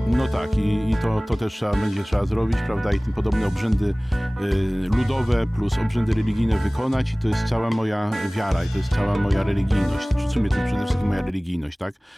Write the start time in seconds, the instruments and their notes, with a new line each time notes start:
Already playing: trombone A3
0.00 fingered electric bass B1
0.12 fingered electric bass C#2, clean electric guitar A3 C#4 E4 A4, kick, open hi-hat
0.37 clean electric guitar A3 C#4 E4 A4
0.53 fingered electric bass A1, kick, hi-hat pedal
0.92 fingered electric bass A1, clean electric guitar A3 C#4 E4 A4, kick, cross-stick, closed hi-hat
1.16 clean electric guitar A3 C#4 E4 A4
1.32 kick, cross-stick
1.72 clean electric guitar A3 C#4 E4 A4, kick, open hi-hat
1.97 clean electric guitar A3 C#4 E4 A4
2.13 fingered electric bass B1, kick, hi-hat pedal
2.52 fingered electric bass A1, clean electric guitar B3 D4 F#4 B4, kick, closed hi-hat
2.77 clean electric guitar B3 D4 F#4 B4
2.92 fingered electric bass B1, kick, cross-stick
3.18 fingered electric bass B1
3.32 fingered electric bass A1, clean electric guitar B3 D4 F#4 B4, kick, open hi-hat
3.56 clean electric guitar B3 D4 F#4 B4
3.72 fingered electric bass B1, kick, hi-hat pedal
4.11 fingered electric bass B1, clean electric guitar B3 D4 F#4 B4, kick, closed hi-hat
4.36 clean electric guitar B3 D4 F#4 B4
4.52 fingered electric bass F#1, kick, cross-stick
4.92 fingered electric bass G1, clean electric guitar B3 D4 F#4 B4, kick, open hi-hat
5.16 clean electric guitar B3 D4 F#4 B4
5.32 fingered electric bass A1, kick, hi-hat pedal
5.71 fingered electric bass A1, clean electric guitar A3 C#4 E4 A4, kick, closed hi-hat
5.96 clean electric guitar A3 C#4 E4 A4
6.12 fingered electric bass A1, kick, cross-stick
6.38 fingered electric bass B1
6.51 fingered electric bass C#2, clean electric guitar A3 C#4 E4 A4, kick, open hi-hat
6.75 clean electric guitar A3 C#4 E4 A4
6.92 fingered electric bass A1, hi-hat pedal
7.31 fingered electric bass A1, clean electric guitar A3 C#4 E4 A4, closed hi-hat
7.56 clean electric guitar A3 C#4 E4 A4
7.72 cross-stick
8.11 clean electric guitar A3 C#4 E4 A4, open hi-hat
8.36 clean electric guitar A3 C#4 E4 A4
8.51 fingered electric bass B1, kick, crash, cowbell
8.91 fingered electric bass A1, clean electric guitar B3 D4 F#4 B4, kick, closed hi-hat
9.15 clean electric guitar B3 D4 F#4 B4, cowbell
9.31 fingered electric bass B1, trombone E4, kick, cross-stick
9.57 fingered electric bass B1
9.71 fingered electric bass A1, clean electric guitar B3 D4 F#4 B4, kick, open hi-hat, cowbell
9.75 trombone D4
9.95 clean electric guitar B3 D4 F#4 B4
10.11 fingered electric bass B1, trombone D4, kick, hi-hat pedal
10.36 cowbell
10.51 fingered electric bass B1, clean electric guitar B3 D4 F#4 B4, kick, cross-stick, closed hi-hat
10.55 trombone B3
10.75 clean electric guitar B3 D4 F#4 B4
10.90 fingered electric bass F#1, kick, cross-stick, cowbell